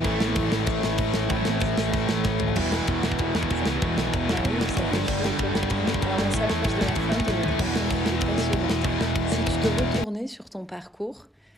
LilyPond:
<<
  \new Staff \with { instrumentName = "Distorted electric guitar" } { \clef bass \time 4/4 \key a \lydian \tempo 4 = 191 <a, e a>1 | <a, e a>1 | <e, b, e>8 <e, b, e>8 <e, b, e>8 <e, b, e>8 <e, b, e>8 <e, b, e>8 <e, b, e>8 <e, b, e>8 | <e, b, e>8 <e, b, e>8 <e, b, e>8 <e, b, e>8 <e, b, e>8 <e, b, e>8 <e, b, e>8 <g, d g>8 |
<g, d g>8 <g, d g>8 <g, d g>8 <g, d g>8 <g, d g>8 <g, d g>8 <g, d g>8 <g, d g>8 | <a, e a>8 <a, e a>8 <a, e a>8 <a, e a>8 <a, e a>8 <a, e a>8 <a, e a>8 <a, e a>8 | <e, b, e>1 | <e, b, e>1 | }
  \new Staff \with { instrumentName = "Overdriven electric guitar" } { \clef bass \time 4/4 \key a \lydian <a, e a>1 | <a, e a>1 | <e, b, e>8 <e, b, e>8 <e, b, e>8 <e, b, e>8 <e, b, e>8 <e, b, e>8 <e, b, e>8 <e, b, e>8 | <e, b, e>8 <e, b, e>8 <e, b, e>8 <e, b, e>8 <e, b, e>8 <e, b, e>8 <e, b, e>8 <g, d g>8 |
<g, d g>8 <g, d g>8 <g, d g>8 <g, d g>8 <g, d g>8 <g, d g>8 <g, d g>8 <g, d g>8 | <a, e a>8 <a, e a>8 <a, e a>8 <a, e a>8 <a, e a>8 <a, e a>8 <a, e a>8 <a, e a>8 | <e, b, e>1 | <e, b, e>1 | }
  \new Staff \with { instrumentName = "Picked electric bass" } { \clef bass \time 4/4 \key a \lydian a,,8 a,,8 a,,8 a,,8 a,,8 a,,8 a,,8 a,,8 | a,,8 a,,8 a,,8 a,,8 a,,8 a,,8 a,,8 a,,8 | e,,4 e,,8 e,,8 e,,8 e,8 e,,8 cis,8 | e,,8 b,,8 e,,8 e,,8 e,,4 gis,,8 g,,8 |
g,,4 g,,8 g,,8 g,,8 g,8 g,,8 g,,8 | a,,8 e,8 a,,8 a,,8 a,,4 a,,8 dis,8 | e,,8 e,,8 e,,8 e,,8 e,,8 e,,8 e,,8 e,,8 | e,,8 e,,8 e,,8 e,,8 e,,8 e,,8 e,,8 e,,8 | }
  \new DrumStaff \with { instrumentName = "Drums" } \drummode { \time 4/4 <cymc bd>8 sn8 <cymc bd>8 sn8 <cymc bd>8 sn8 <cymc bd>8 sn8 | <cymc bd>8 sn8 <cymc bd>8 sn8 <cymc bd>8 sn8 <bd sn>8 tomfh8 | <cymc bd>8 sn8 <bd cymr>8 sn16 bd16 <bd cymr>8 sn16 bd16 <bd cymr>8 sn8 | <bd cymr>8 sn8 <bd cymr>8 sn16 bd16 <bd cymr>8 sn16 bd16 <bd cymr>8 sn8 |
<cymc bd>8 sn8 <bd cymr>8 sn16 bd16 <bd cymr>8 sn16 bd16 <bd cymr>8 sn8 | <bd cymr>8 sn8 <bd cymr>8 sn16 bd16 <bd cymr>8 sn16 bd16 <bd sn>8 tomfh8 | <cymc bd>8 sn8 <cymc bd>8 sn8 <cymc bd>8 sn8 <cymc bd>8 sn8 | <cymc bd>8 sn8 <cymc bd>8 sn8 <cymc bd>8 sn8 <cymc bd>8 sn8 | }
>>